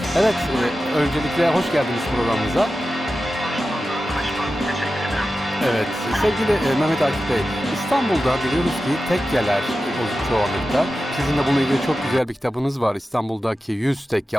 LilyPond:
<<
  \new Staff \with { instrumentName = "Distorted electric guitar" } { \clef bass \time 4/4 \key f \lydian \tempo 4 = 118 <f, c f>4 <f, c f>8 <f, c f>8 <f, c f>4 <f, c f>8 <f, c f>8 | <f, c f>4 <f, c f>8 <f, c f>8 <f, c f>4 <f, c f>8 <g, d g>8 | <g, d g>4 <g, d g>8 <g, d g>8 <g, d g>4 <g, d g>8 <g, d g>8 | <g, d g>4 <g, d g>8 <g, d g>8 <g, d g>4 <g, d g>8 <g, d g>8 |
<f, c f>4 <f, c f>8 <f, c f>8 <f, c f>4 <f, c f>8 <f, c f>8 | <f, c f>4 <f, c f>8 <f, c f>8 <f, c f>4 <f, c f>8 <g, d g>8 | }
  \new DrumStaff \with { instrumentName = "Drums" } \drummode { \time 4/4 <cymc bd>8 cymc16 bd16 <cymc sn>8 cymc8 <cymc bd>8 cymc8 <cymc sn>8 cymc16 sn16 | <cymc bd>8 cymc16 bd16 <cymc sn>8 cymc8 <cymc bd>8 cymc8 <cymc sn>8 cymc8 | <cymc bd>8 cymc16 bd16 <cymc sn>8 cymc8 <cymc bd>8 cymc8 <cymc sn>8 cymc16 sn16 | <cymc bd>8 cymc16 bd16 <cymc sn>8 cymc8 <cymc bd>8 <cymc bd>8 <cymc sn>8 cymc8 |
<cymc bd>8 cymc16 bd16 <cymc sn>8 cymc8 <cymc bd>8 cymc8 <cymc sn>8 cymc16 sn16 | <cymc bd>8 cymc16 bd16 <cymc sn>8 cymc8 <cymc bd>8 cymc8 <cymc sn>8 cymc8 | }
>>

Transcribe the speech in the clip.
Evet. E, öncelikle hoş geldiniz programımıza. Hoş bulduk, hoş bulduk. Teşekkür ederim. Evet sevgili e, Mehmet Akif Bey İstanbul'da biliyoruz ki tekkeler e, o çoğunlukta. Sizin de bununla ilgili çok güzel bir kitabınız var İstanbul'daki 100 tekke.